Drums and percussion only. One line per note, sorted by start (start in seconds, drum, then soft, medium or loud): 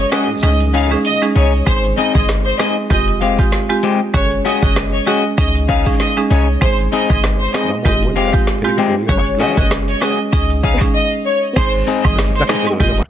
0.12 cross-stick loud
0.12 snare loud
0.12 closed hi-hat medium
0.43 closed hi-hat medium
0.60 closed hi-hat medium
0.74 closed hi-hat medium
1.05 closed hi-hat medium
1.23 closed hi-hat medium
1.36 closed hi-hat medium
1.67 kick loud
1.67 closed hi-hat medium
1.84 closed hi-hat medium
1.98 closed hi-hat medium
2.15 kick medium
2.29 cross-stick medium
2.29 snare loud
2.29 closed hi-hat medium
2.60 cross-stick loud
2.60 snare loud
2.60 closed hi-hat medium
2.90 kick medium
2.90 closed hi-hat medium
3.08 closed hi-hat medium
3.21 closed hi-hat medium
3.39 kick medium
3.52 snare medium
3.52 closed hi-hat medium
3.83 closed hi-hat medium
4.14 kick loud
4.14 closed hi-hat medium
4.32 closed hi-hat medium
4.45 closed hi-hat medium
4.63 kick loud
4.76 cross-stick medium
4.76 snare loud
4.76 closed hi-hat medium
5.07 closed hi-hat medium
5.38 kick medium
5.38 closed hi-hat medium
5.55 closed hi-hat medium
5.69 kick medium
5.69 closed hi-hat medium
5.86 kick medium
6.00 snare medium
6.00 closed hi-hat medium
6.31 closed hi-hat medium
6.62 kick loud
6.62 closed hi-hat medium
6.79 closed hi-hat medium
6.93 closed hi-hat medium
7.10 kick loud
7.23 cross-stick medium
7.23 snare loud
7.23 closed hi-hat medium
7.54 cross-stick loud
7.54 snare loud
7.54 closed hi-hat medium
7.85 kick medium
7.85 closed hi-hat medium
8.03 closed hi-hat medium
8.16 closed hi-hat medium
8.34 kick medium
8.47 snare medium
8.47 closed hi-hat medium
8.78 closed hi-hat medium
9.09 kick loud
9.09 closed hi-hat medium
9.26 closed hi-hat medium
9.40 closed hi-hat medium
9.57 kick loud
9.71 cross-stick medium
9.71 snare loud
9.71 closed hi-hat medium
9.88 closed hi-hat medium
10.02 cross-stick loud
10.02 snare loud
10.02 closed hi-hat medium
10.33 kick medium
10.33 closed hi-hat medium
10.50 closed hi-hat medium
10.64 kick medium
10.64 closed hi-hat medium
10.81 kick medium
11.56 kick loud
11.56 closed hi-hat medium
11.56 crash loud
11.87 closed hi-hat medium
11.87 cabasa medium
12.05 kick loud
12.05 high woodblock medium
12.18 cross-stick medium
12.18 snare loud
12.18 closed hi-hat medium
12.36 closed hi-hat medium
12.49 cross-stick loud
12.49 snare loud
12.49 closed hi-hat medium
12.49 cabasa medium
12.67 high woodblock medium
12.80 kick medium
12.80 closed hi-hat medium
12.98 closed hi-hat medium